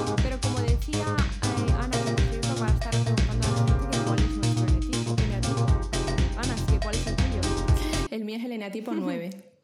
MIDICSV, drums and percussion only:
0, 0, Header, 1, 2, 480
1, 0, Start_track
1, 0, Tempo, 500000
1, 1616, Time_signature, 4, 2, 24, 8
1, 7743, End_track
2, 0, Start_track
2, 0, Title_t, "Drums"
2, 64, Note_on_c, 9, 42, 36
2, 64, Note_on_c, 9, 82, 34
2, 160, Note_off_c, 9, 42, 0
2, 160, Note_off_c, 9, 82, 0
2, 172, Note_on_c, 9, 36, 104
2, 172, Note_on_c, 9, 42, 83
2, 172, Note_on_c, 9, 82, 45
2, 174, Note_on_c, 9, 38, 117
2, 268, Note_off_c, 9, 36, 0
2, 268, Note_off_c, 9, 42, 0
2, 268, Note_off_c, 9, 82, 0
2, 270, Note_off_c, 9, 38, 0
2, 303, Note_on_c, 9, 42, 38
2, 303, Note_on_c, 9, 82, 24
2, 399, Note_off_c, 9, 42, 0
2, 399, Note_off_c, 9, 82, 0
2, 410, Note_on_c, 9, 46, 92
2, 410, Note_on_c, 9, 82, 82
2, 506, Note_off_c, 9, 46, 0
2, 506, Note_off_c, 9, 82, 0
2, 543, Note_on_c, 9, 42, 59
2, 543, Note_on_c, 9, 82, 36
2, 639, Note_off_c, 9, 42, 0
2, 639, Note_off_c, 9, 82, 0
2, 652, Note_on_c, 9, 36, 113
2, 653, Note_on_c, 9, 42, 88
2, 653, Note_on_c, 9, 82, 49
2, 748, Note_off_c, 9, 36, 0
2, 749, Note_off_c, 9, 42, 0
2, 749, Note_off_c, 9, 82, 0
2, 785, Note_on_c, 9, 42, 57
2, 785, Note_on_c, 9, 82, 23
2, 881, Note_off_c, 9, 42, 0
2, 881, Note_off_c, 9, 82, 0
2, 894, Note_on_c, 9, 46, 102
2, 894, Note_on_c, 9, 82, 83
2, 990, Note_off_c, 9, 46, 0
2, 990, Note_off_c, 9, 82, 0
2, 1027, Note_on_c, 9, 42, 38
2, 1028, Note_on_c, 9, 82, 33
2, 1123, Note_off_c, 9, 42, 0
2, 1124, Note_off_c, 9, 82, 0
2, 1132, Note_on_c, 9, 36, 102
2, 1137, Note_on_c, 9, 42, 88
2, 1137, Note_on_c, 9, 82, 48
2, 1139, Note_on_c, 9, 38, 127
2, 1228, Note_off_c, 9, 36, 0
2, 1233, Note_off_c, 9, 42, 0
2, 1233, Note_off_c, 9, 82, 0
2, 1235, Note_off_c, 9, 38, 0
2, 1268, Note_on_c, 9, 42, 40
2, 1269, Note_on_c, 9, 82, 23
2, 1364, Note_off_c, 9, 42, 0
2, 1365, Note_off_c, 9, 82, 0
2, 1376, Note_on_c, 9, 46, 86
2, 1376, Note_on_c, 9, 82, 79
2, 1472, Note_off_c, 9, 46, 0
2, 1472, Note_off_c, 9, 82, 0
2, 1507, Note_on_c, 9, 42, 37
2, 1507, Note_on_c, 9, 82, 35
2, 1603, Note_off_c, 9, 42, 0
2, 1603, Note_off_c, 9, 82, 0
2, 1612, Note_on_c, 9, 36, 120
2, 1612, Note_on_c, 9, 42, 84
2, 1612, Note_on_c, 9, 82, 44
2, 1708, Note_off_c, 9, 36, 0
2, 1708, Note_off_c, 9, 42, 0
2, 1708, Note_off_c, 9, 82, 0
2, 1746, Note_on_c, 9, 82, 25
2, 1842, Note_off_c, 9, 82, 0
2, 1850, Note_on_c, 9, 46, 114
2, 1851, Note_on_c, 9, 82, 81
2, 1854, Note_on_c, 9, 56, 74
2, 1946, Note_off_c, 9, 46, 0
2, 1947, Note_off_c, 9, 82, 0
2, 1950, Note_off_c, 9, 56, 0
2, 1980, Note_on_c, 9, 42, 39
2, 1980, Note_on_c, 9, 82, 32
2, 1989, Note_on_c, 9, 56, 85
2, 2076, Note_off_c, 9, 42, 0
2, 2076, Note_off_c, 9, 82, 0
2, 2085, Note_off_c, 9, 56, 0
2, 2090, Note_on_c, 9, 42, 79
2, 2090, Note_on_c, 9, 82, 43
2, 2091, Note_on_c, 9, 38, 120
2, 2092, Note_on_c, 9, 36, 111
2, 2186, Note_off_c, 9, 42, 0
2, 2186, Note_off_c, 9, 82, 0
2, 2187, Note_off_c, 9, 38, 0
2, 2188, Note_off_c, 9, 36, 0
2, 2225, Note_on_c, 9, 82, 22
2, 2321, Note_off_c, 9, 82, 0
2, 2333, Note_on_c, 9, 46, 93
2, 2333, Note_on_c, 9, 82, 79
2, 2429, Note_off_c, 9, 46, 0
2, 2429, Note_off_c, 9, 82, 0
2, 2463, Note_on_c, 9, 42, 57
2, 2463, Note_on_c, 9, 82, 35
2, 2559, Note_off_c, 9, 42, 0
2, 2559, Note_off_c, 9, 82, 0
2, 2572, Note_on_c, 9, 42, 84
2, 2572, Note_on_c, 9, 82, 45
2, 2573, Note_on_c, 9, 36, 117
2, 2668, Note_off_c, 9, 42, 0
2, 2668, Note_off_c, 9, 82, 0
2, 2669, Note_off_c, 9, 36, 0
2, 2702, Note_on_c, 9, 56, 91
2, 2703, Note_on_c, 9, 42, 55
2, 2703, Note_on_c, 9, 82, 23
2, 2798, Note_off_c, 9, 56, 0
2, 2799, Note_off_c, 9, 42, 0
2, 2799, Note_off_c, 9, 82, 0
2, 2807, Note_on_c, 9, 46, 103
2, 2807, Note_on_c, 9, 82, 77
2, 2903, Note_off_c, 9, 46, 0
2, 2903, Note_off_c, 9, 82, 0
2, 2942, Note_on_c, 9, 42, 37
2, 2942, Note_on_c, 9, 82, 33
2, 2944, Note_on_c, 9, 56, 69
2, 3038, Note_off_c, 9, 42, 0
2, 3038, Note_off_c, 9, 82, 0
2, 3040, Note_off_c, 9, 56, 0
2, 3048, Note_on_c, 9, 42, 84
2, 3048, Note_on_c, 9, 82, 48
2, 3050, Note_on_c, 9, 38, 127
2, 3052, Note_on_c, 9, 36, 102
2, 3144, Note_off_c, 9, 42, 0
2, 3144, Note_off_c, 9, 82, 0
2, 3146, Note_off_c, 9, 38, 0
2, 3148, Note_off_c, 9, 36, 0
2, 3181, Note_on_c, 9, 42, 40
2, 3181, Note_on_c, 9, 82, 22
2, 3277, Note_off_c, 9, 42, 0
2, 3277, Note_off_c, 9, 82, 0
2, 3288, Note_on_c, 9, 46, 95
2, 3288, Note_on_c, 9, 82, 79
2, 3384, Note_off_c, 9, 46, 0
2, 3384, Note_off_c, 9, 82, 0
2, 3420, Note_on_c, 9, 42, 38
2, 3420, Note_on_c, 9, 82, 31
2, 3516, Note_off_c, 9, 42, 0
2, 3516, Note_off_c, 9, 82, 0
2, 3529, Note_on_c, 9, 42, 79
2, 3529, Note_on_c, 9, 82, 45
2, 3532, Note_on_c, 9, 36, 123
2, 3625, Note_off_c, 9, 42, 0
2, 3625, Note_off_c, 9, 82, 0
2, 3628, Note_off_c, 9, 36, 0
2, 3662, Note_on_c, 9, 82, 23
2, 3758, Note_off_c, 9, 82, 0
2, 3770, Note_on_c, 9, 46, 114
2, 3770, Note_on_c, 9, 82, 77
2, 3774, Note_on_c, 9, 56, 66
2, 3866, Note_off_c, 9, 46, 0
2, 3866, Note_off_c, 9, 82, 0
2, 3870, Note_off_c, 9, 56, 0
2, 3904, Note_on_c, 9, 42, 35
2, 3904, Note_on_c, 9, 82, 31
2, 4000, Note_off_c, 9, 42, 0
2, 4000, Note_off_c, 9, 82, 0
2, 4012, Note_on_c, 9, 42, 80
2, 4012, Note_on_c, 9, 82, 43
2, 4013, Note_on_c, 9, 36, 116
2, 4014, Note_on_c, 9, 38, 122
2, 4108, Note_off_c, 9, 42, 0
2, 4108, Note_off_c, 9, 82, 0
2, 4109, Note_off_c, 9, 36, 0
2, 4110, Note_off_c, 9, 38, 0
2, 4148, Note_on_c, 9, 82, 22
2, 4244, Note_off_c, 9, 82, 0
2, 4255, Note_on_c, 9, 46, 100
2, 4255, Note_on_c, 9, 82, 79
2, 4351, Note_off_c, 9, 46, 0
2, 4351, Note_off_c, 9, 82, 0
2, 4388, Note_on_c, 9, 42, 55
2, 4388, Note_on_c, 9, 82, 33
2, 4484, Note_off_c, 9, 42, 0
2, 4484, Note_off_c, 9, 82, 0
2, 4492, Note_on_c, 9, 36, 123
2, 4495, Note_on_c, 9, 42, 81
2, 4496, Note_on_c, 9, 82, 43
2, 4588, Note_off_c, 9, 36, 0
2, 4591, Note_off_c, 9, 42, 0
2, 4592, Note_off_c, 9, 82, 0
2, 4626, Note_on_c, 9, 42, 54
2, 4626, Note_on_c, 9, 82, 22
2, 4722, Note_off_c, 9, 42, 0
2, 4722, Note_off_c, 9, 82, 0
2, 4733, Note_on_c, 9, 46, 109
2, 4733, Note_on_c, 9, 82, 80
2, 4829, Note_off_c, 9, 46, 0
2, 4829, Note_off_c, 9, 82, 0
2, 4867, Note_on_c, 9, 42, 37
2, 4867, Note_on_c, 9, 82, 32
2, 4963, Note_off_c, 9, 42, 0
2, 4963, Note_off_c, 9, 82, 0
2, 4973, Note_on_c, 9, 36, 107
2, 4973, Note_on_c, 9, 42, 85
2, 4973, Note_on_c, 9, 82, 44
2, 4975, Note_on_c, 9, 38, 127
2, 5069, Note_off_c, 9, 36, 0
2, 5069, Note_off_c, 9, 42, 0
2, 5069, Note_off_c, 9, 82, 0
2, 5071, Note_off_c, 9, 38, 0
2, 5107, Note_on_c, 9, 42, 39
2, 5107, Note_on_c, 9, 82, 21
2, 5203, Note_off_c, 9, 42, 0
2, 5203, Note_off_c, 9, 82, 0
2, 5214, Note_on_c, 9, 46, 95
2, 5214, Note_on_c, 9, 82, 77
2, 5310, Note_off_c, 9, 46, 0
2, 5310, Note_off_c, 9, 82, 0
2, 5348, Note_on_c, 9, 42, 38
2, 5348, Note_on_c, 9, 82, 31
2, 5444, Note_off_c, 9, 42, 0
2, 5444, Note_off_c, 9, 82, 0
2, 5453, Note_on_c, 9, 36, 127
2, 5455, Note_on_c, 9, 42, 81
2, 5455, Note_on_c, 9, 82, 44
2, 5549, Note_off_c, 9, 36, 0
2, 5551, Note_off_c, 9, 42, 0
2, 5551, Note_off_c, 9, 82, 0
2, 5590, Note_on_c, 9, 82, 23
2, 5686, Note_off_c, 9, 82, 0
2, 5692, Note_on_c, 9, 56, 71
2, 5697, Note_on_c, 9, 46, 113
2, 5697, Note_on_c, 9, 82, 77
2, 5788, Note_off_c, 9, 56, 0
2, 5793, Note_off_c, 9, 46, 0
2, 5793, Note_off_c, 9, 82, 0
2, 5829, Note_on_c, 9, 42, 34
2, 5829, Note_on_c, 9, 82, 33
2, 5836, Note_on_c, 9, 56, 96
2, 5925, Note_off_c, 9, 42, 0
2, 5925, Note_off_c, 9, 82, 0
2, 5932, Note_off_c, 9, 56, 0
2, 5934, Note_on_c, 9, 36, 118
2, 5934, Note_on_c, 9, 42, 74
2, 5934, Note_on_c, 9, 82, 43
2, 5936, Note_on_c, 9, 38, 117
2, 6030, Note_off_c, 9, 36, 0
2, 6030, Note_off_c, 9, 42, 0
2, 6030, Note_off_c, 9, 82, 0
2, 6032, Note_off_c, 9, 38, 0
2, 6067, Note_on_c, 9, 82, 22
2, 6163, Note_off_c, 9, 82, 0
2, 6175, Note_on_c, 9, 46, 95
2, 6175, Note_on_c, 9, 82, 75
2, 6271, Note_off_c, 9, 46, 0
2, 6271, Note_off_c, 9, 82, 0
2, 6308, Note_on_c, 9, 42, 54
2, 6308, Note_on_c, 9, 82, 33
2, 6404, Note_off_c, 9, 42, 0
2, 6404, Note_off_c, 9, 82, 0
2, 6415, Note_on_c, 9, 36, 125
2, 6415, Note_on_c, 9, 42, 78
2, 6415, Note_on_c, 9, 82, 44
2, 6511, Note_off_c, 9, 36, 0
2, 6511, Note_off_c, 9, 42, 0
2, 6511, Note_off_c, 9, 82, 0
2, 6546, Note_on_c, 9, 42, 53
2, 6546, Note_on_c, 9, 56, 96
2, 6546, Note_on_c, 9, 82, 21
2, 6642, Note_off_c, 9, 42, 0
2, 6642, Note_off_c, 9, 56, 0
2, 6642, Note_off_c, 9, 82, 0
2, 6655, Note_on_c, 9, 46, 109
2, 6655, Note_on_c, 9, 82, 77
2, 6751, Note_off_c, 9, 46, 0
2, 6751, Note_off_c, 9, 82, 0
2, 6787, Note_on_c, 9, 56, 77
2, 6788, Note_on_c, 9, 42, 34
2, 6788, Note_on_c, 9, 82, 32
2, 6883, Note_off_c, 9, 56, 0
2, 6884, Note_off_c, 9, 42, 0
2, 6884, Note_off_c, 9, 82, 0
2, 6896, Note_on_c, 9, 36, 110
2, 6896, Note_on_c, 9, 42, 81
2, 6897, Note_on_c, 9, 82, 45
2, 6898, Note_on_c, 9, 38, 127
2, 6992, Note_off_c, 9, 36, 0
2, 6992, Note_off_c, 9, 42, 0
2, 6993, Note_off_c, 9, 82, 0
2, 6994, Note_off_c, 9, 38, 0
2, 7027, Note_on_c, 9, 42, 35
2, 7027, Note_on_c, 9, 82, 21
2, 7123, Note_off_c, 9, 42, 0
2, 7123, Note_off_c, 9, 82, 0
2, 7132, Note_on_c, 9, 46, 98
2, 7132, Note_on_c, 9, 82, 72
2, 7228, Note_off_c, 9, 46, 0
2, 7228, Note_off_c, 9, 82, 0
2, 7267, Note_on_c, 9, 42, 36
2, 7268, Note_on_c, 9, 82, 32
2, 7363, Note_off_c, 9, 42, 0
2, 7364, Note_off_c, 9, 82, 0
2, 7375, Note_on_c, 9, 42, 78
2, 7375, Note_on_c, 9, 82, 44
2, 7377, Note_on_c, 9, 36, 126
2, 7471, Note_off_c, 9, 42, 0
2, 7471, Note_off_c, 9, 82, 0
2, 7473, Note_off_c, 9, 36, 0
2, 7507, Note_on_c, 9, 42, 38
2, 7508, Note_on_c, 9, 82, 23
2, 7603, Note_off_c, 9, 42, 0
2, 7604, Note_off_c, 9, 82, 0
2, 7613, Note_on_c, 9, 56, 74
2, 7615, Note_on_c, 9, 46, 114
2, 7615, Note_on_c, 9, 82, 80
2, 7709, Note_off_c, 9, 56, 0
2, 7711, Note_off_c, 9, 46, 0
2, 7711, Note_off_c, 9, 82, 0
2, 7743, End_track
0, 0, End_of_file